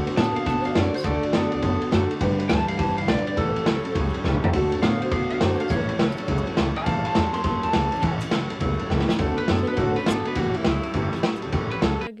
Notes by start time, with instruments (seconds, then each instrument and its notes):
Already playing: clean electric guitar D3 A3
0.06 steel-string acoustic guitar D4 F#4 A4, muted upright bass stroke, ride
0.16 upright bass A2, steel-string acoustic guitar D3 A3 D4 F#4 A4, clean electric guitar B3 A5, snare, ride
0.35 steel-string acoustic guitar D4 F#4 A4, clean electric guitar F5, muted upright bass stroke, ride
0.44 upright bass B2, clean electric guitar D3 B3 A5, steel-string acoustic guitar A3 D4 F#4 A4, kick, snare, ride
0.63 upright bass A2, steel-string acoustic guitar D4 F#4 A4, clean electric guitar F5, ride
0.74 upright bass F#2, steel-string acoustic guitar D3 A3 D4 F#4 A4, clean electric guitar D5, snare, ride
0.93 steel-string acoustic guitar D4 F#4 A4, clean electric guitar C5, muted upright bass stroke, ride
1.03 upright bass D2, steel-string acoustic guitar D3 A3 D4 F#4 A4, clean electric guitar D5, kick, ride
1.22 steel-string acoustic guitar D4 F#4 A4, muted upright bass stroke, ride
1.33 upright bass F#2, steel-string acoustic guitar D3 A3 D4 F#4 A4, clean electric guitar B3, snare, ride
1.51 upright bass D2, steel-string acoustic guitar D4 F#4 A4, ride
1.62 upright bass F#2, clean electric guitar D3 B3, steel-string acoustic guitar A3 D4 F#4 A4, kick, ride
1.81 steel-string acoustic guitar D4 F#4 A4, muted upright bass stroke, ride
1.91 upright bass F#2, steel-string acoustic guitar D3 A3 D4 F#4 A4, snare, ride
2.10 steel-string acoustic guitar D4 F#4 A4, muted upright bass stroke, ride
2.19 upright bass G1, clean electric guitar G2 D3, steel-string acoustic guitar G3 D4 G4 B4, kick, ride
2.39 steel-string acoustic guitar D4 G4 B4, muted upright bass stroke, ride
2.49 upright bass D2, clean electric guitar G2 E3 A5, steel-string acoustic guitar G3 D4 G4 B4, snare, ride
2.68 steel-string acoustic guitar D4 G4 B4, clean electric guitar F5, muted upright bass stroke, ride
2.78 upright bass E2, clean electric guitar G2 E3 A5, steel-string acoustic guitar G3 D4 G4 B4, kick, ride
2.97 upright bass D2, steel-string acoustic guitar D4 G4 B4, clean electric guitar F5, ride
3.07 upright bass B1, clean electric guitar G2 D3 D5, steel-string acoustic guitar G3 D4 G4 B4, snare, ride
3.26 steel-string acoustic guitar D4 G4 B4, clean electric guitar D5, muted upright bass stroke, ride
3.36 upright bass A1, steel-string acoustic guitar A2 E3 G3 C#4 G4 A4, clean electric guitar A4, kick, ride
3.55 steel-string acoustic guitar G3 C#4 G4 A4, muted upright bass stroke, ride
3.65 upright bass C#2, steel-string acoustic guitar A2 E3 G3 C#4 G4 A4, clean electric guitar F#3, snare, ride
3.84 upright bass A1, steel-string acoustic guitar G3 C#4 G4 A4, ride
3.94 upright bass C#2, clean electric guitar A2 F#3, steel-string acoustic guitar G3 C#4 G4 A4, kick, ride
4.13 steel-string acoustic guitar G3 C#4 G4 A4, muted upright bass stroke, ride
4.24 upright bass C#2, steel-string acoustic guitar A2 E3 G3 C#4 G4 A4, kick, snare
4.34 mid tom
4.42 steel-string acoustic guitar G3 C#4 G4 A4, muted upright bass stroke, floor tom
4.53 upright bass D2, steel-string acoustic guitar D3 A3 D4 F#4 A4, kick, ride
4.72 steel-string acoustic guitar D4 F#4 A4, muted upright bass stroke, ride
4.82 upright bass A2, steel-string acoustic guitar D3 A3 D4 F#4 A4, clean electric guitar B3 F5, snare, ride
5.02 steel-string acoustic guitar D4 F#4 A4, clean electric guitar C5, muted upright bass stroke, ride
5.11 upright bass B2, clean electric guitar D3 B3 F5, steel-string acoustic guitar A3 D4 F#4 A4, kick, ride
5.30 upright bass A2, steel-string acoustic guitar D4 F#4 A4, clean electric guitar F5, ride
5.41 upright bass F#2, steel-string acoustic guitar D3 A3 D4 F#4 A4, clean electric guitar C5, snare, ride
5.60 steel-string acoustic guitar D4 F#4 A4, clean electric guitar F5, muted upright bass stroke, ride
5.70 upright bass A1, steel-string acoustic guitar A2 E3 G3 C#4 E4 A4, clean electric guitar C#5, kick, ride
5.88 steel-string acoustic guitar G3 C#4 E4 A4, muted upright bass stroke, ride
5.98 upright bass C#2, steel-string acoustic guitar A2 E3 G3 C#4 E4 A4, clean electric guitar F#3, snare, ride
6.17 upright bass A1, steel-string acoustic guitar G3 C#4 E4 A4, ride
6.27 upright bass C#2, clean electric guitar A2 F#3, steel-string acoustic guitar G3 C#4 E4 A4, kick, ride
6.46 steel-string acoustic guitar G3 C#4 E4 A4, muted upright bass stroke, ride
6.56 upright bass C#2, steel-string acoustic guitar A2 E3 G3 C#4 E4 A4, snare, ride
6.76 steel-string acoustic guitar G3 C#4 E4 A4, clean electric guitar F5 A5, muted upright bass stroke, ride
6.86 upright bass A1, steel-string acoustic guitar A2 E3 G3 C#4 E4 A4, clean electric guitar F5 A5, kick, ride
7.05 steel-string acoustic guitar G3 C#4 E4 A4, clean electric guitar F5 A5, muted upright bass stroke, ride
7.15 upright bass E2, steel-string acoustic guitar A2 E3 G3 C#4 E4 A4, clean electric guitar F#3 A5 C6, snare, ride
7.33 steel-string acoustic guitar G3 C#4 E4 A4, clean electric guitar A5 C6, muted upright bass stroke, ride
7.44 upright bass G2, clean electric guitar A2 F#3 A5 C6, steel-string acoustic guitar G3 C#4 E4 A4, kick, ride
7.62 upright bass E2, steel-string acoustic guitar G3 C#4 E4 A4, clean electric guitar A5, ride
7.72 upright bass C#2, steel-string acoustic guitar A2 E3 G3 C#4 E4 A4, snare, ride
7.91 steel-string acoustic guitar G3 C#4 E4 A4, muted upright bass stroke, ride
8.02 upright bass A1, steel-string acoustic guitar A2 E3 G3 C#4 E4 A4, kick, ride
8.21 steel-string acoustic guitar G3 C#4 E4 A4, muted upright bass stroke, ride
8.31 upright bass C#2, steel-string acoustic guitar A2 E3 G3 C#4 E4 A4, clean electric guitar F#3, snare, ride
8.50 upright bass A1, steel-string acoustic guitar G3 C#4 E4 A4, ride
8.60 upright bass C#2, clean electric guitar A2 F#3, steel-string acoustic guitar G3 C#4 E4 A4, kick, ride
8.79 steel-string acoustic guitar G3 C#4 E4 A4, muted upright bass stroke, ride
8.90 upright bass C#2, steel-string acoustic guitar A2 E3 G3 C#4 E4 A4, kick, snare
8.99 snare
9.09 steel-string acoustic guitar G3 C#4 E4 A4, muted upright bass stroke, snare
9.19 upright bass D2, steel-string acoustic guitar D3 A3 D4 F#4 A4, kick, ride
9.37 steel-string acoustic guitar D4 F#4 A4, clean electric guitar B4, muted upright bass stroke, ride
9.48 upright bass F#2, clean electric guitar D3 B3 A4, steel-string acoustic guitar A3 D4 F#4 A4, snare, ride
9.67 steel-string acoustic guitar D4 F#4 A4, clean electric guitar B4, muted upright bass stroke, ride
9.77 upright bass A2, steel-string acoustic guitar D3 A3 D4 F#4 A4, clean electric guitar F#4, kick, ride
9.96 steel-string acoustic guitar D4 F#4 A4, clean electric guitar B4, muted upright bass stroke, ride
10.06 upright bass G#1, clean electric guitar D3 B3 A4, steel-string acoustic guitar A3 D4 F#4 A4, snare, ride
10.25 steel-string acoustic guitar D4 F#4 A4, clean electric guitar B4, muted upright bass stroke, ride
10.35 upright bass A1, steel-string acoustic guitar A2 E3 G3 C#4 G4 A4, clean electric guitar F#4, kick, ride
10.54 steel-string acoustic guitar G3 C#4 G4 A4, clean electric guitar E4, muted upright bass stroke, ride
10.64 upright bass C#2, clean electric guitar A2 F#3, steel-string acoustic guitar G3 C#4 G4 A4, snare, ride
10.83 steel-string acoustic guitar G3 C#4 G4 A4, muted upright bass stroke, ride
10.94 upright bass G1, steel-string acoustic guitar A2 E3 G3 C#4 G4 A4, kick, ride
11.13 steel-string acoustic guitar G3 C#4 G4 A4, muted upright bass stroke, snare, ride
11.23 upright bass A1, clean electric guitar A2 F#3, steel-string acoustic guitar G3 C#4 G4 A4, snare, ride
11.42 upright bass D2, steel-string acoustic guitar G3 C#4 G4 A4, ride
11.52 upright bass A1, steel-string acoustic guitar A2 E3 G3 C#4 G4 A4, kick, ride
11.71 steel-string acoustic guitar G3 C#4 G4 A4, clean electric guitar B4, muted upright bass stroke, ride
11.81 upright bass C#2, clean electric guitar A2 F#3 A4, steel-string acoustic guitar G3 C#4 G4 A4, snare, ride
12.00 steel-string acoustic guitar G3 C#4 G4 A4, clean electric guitar B4, muted upright bass stroke, ride